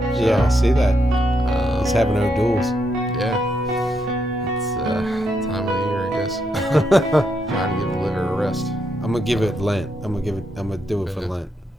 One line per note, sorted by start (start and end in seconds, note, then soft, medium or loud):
0.00 0.34 B1 medium
0.00 0.36 B2 medium
0.00 1.85 B3 soft
0.00 0.74 C#4 soft
0.00 1.11 F#4 medium
0.38 2.53 B1 medium
0.38 2.56 B2 medium
0.76 1.47 C#4 soft
1.11 2.95 F#4 soft
1.48 2.20 C#4 soft
1.85 4.07 B3 soft
2.21 2.65 C#4 soft
2.57 4.85 B2 medium
2.95 3.68 F#4 soft
3.33 5.67 B4 soft
3.69 4.46 F#4 soft
4.07 6.56 B3 soft
4.47 4.94 F#4 soft
4.86 7.51 A3 medium
5.26 6.11 E4 soft
5.68 7.55 B4 soft
6.12 7.01 E4 soft
6.57 7.52 C#4 soft
7.02 7.53 E4 soft
7.48 10.98 B2 soft
7.48 11.00 D#3 soft
7.48 11.02 F#3 medium
7.53 11.03 B3 medium
7.53 11.04 C#4 medium
7.53 11.05 F#4 soft